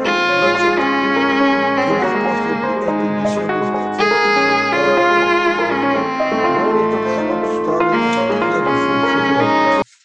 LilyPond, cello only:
\new Staff \with { instrumentName = "Cello" } { \time 4/4 \key bes \minor \tempo 4 = 122 f'4. des'2 c'8 | bes4. aes2 r8 | aes'4. f'2 des'8 | c'4. a2 r8 |
bes4 r8 des'4. ees'4 | }